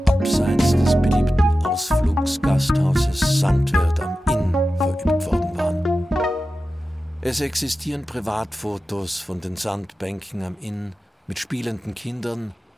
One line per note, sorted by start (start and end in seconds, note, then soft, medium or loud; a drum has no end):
0.07 0.18 F#2 medium
0.07 0.27 C#4 medium
0.07 kick medium
0.07 closed hi-hat medium
0.20 0.40 G#3 medium
0.20 0.40 A#3 medium
0.20 0.41 C#4 medium
0.20 0.41 F4 medium
0.33 0.56 F#1 medium
0.33 0.53 D#4 medium
0.33 closed hi-hat soft
0.46 0.56 G#3 medium
0.46 0.56 A#3 medium
0.46 0.57 C#4 medium
0.46 0.57 F4 medium
0.59 1.40 F1 medium
0.59 0.69 G#3 medium
0.59 0.70 A#3 medium
0.59 0.70 C#4 medium
0.59 0.79 F4 medium
0.59 0.70 F4 medium
0.59 snare medium
0.59 closed hi-hat medium
0.72 1.22 G#3 medium
0.72 1.22 A#3 medium
0.72 1.23 C#4 medium
0.72 1.23 F#4 medium
0.85 1.05 D#4 medium
0.85 1.10 F#5 medium
0.85 snare soft
0.85 closed hi-hat soft
1.11 1.31 F#4 medium
1.11 1.36 D#5 medium
1.11 closed hi-hat medium
1.38 1.61 D#2 medium
1.38 1.58 G#4 medium
1.65 1.84 F#4 medium
1.90 2.02 A#1 medium
1.90 2.10 D#4 medium
2.04 2.38 D#2 medium
2.17 2.36 C#4 medium
2.43 2.54 C#2 medium
2.43 2.63 C#4 medium
2.69 2.92 C#3 medium
2.69 2.89 D#4 medium
2.95 3.07 B1 medium
2.95 3.15 F4 medium
3.22 3.50 C#3 medium
3.22 3.41 D#4 medium
3.48 3.60 C#2 medium
3.48 3.68 F4 medium
3.74 3.97 D#2 medium
3.74 3.94 G#4 medium
4.01 4.20 F#4 medium
4.26 4.38 D#3 medium
4.26 4.47 D#4 medium
4.40 4.80 F2 medium
4.54 4.73 C#4 medium
4.80 4.91 F#2 medium
4.80 4.99 C#4 medium
5.05 5.28 F#2 medium
5.05 5.26 D#4 medium
5.32 6.00 F2 medium
5.32 5.52 F4 medium
5.59 5.78 D#4 medium
5.85 6.04 F4 medium
6.11 9.95 D#2 medium
6.11 9.95 D#4 medium
6.16 9.97 F#4 medium
6.16 9.99 A#4 medium
6.24 10.01 D#5 medium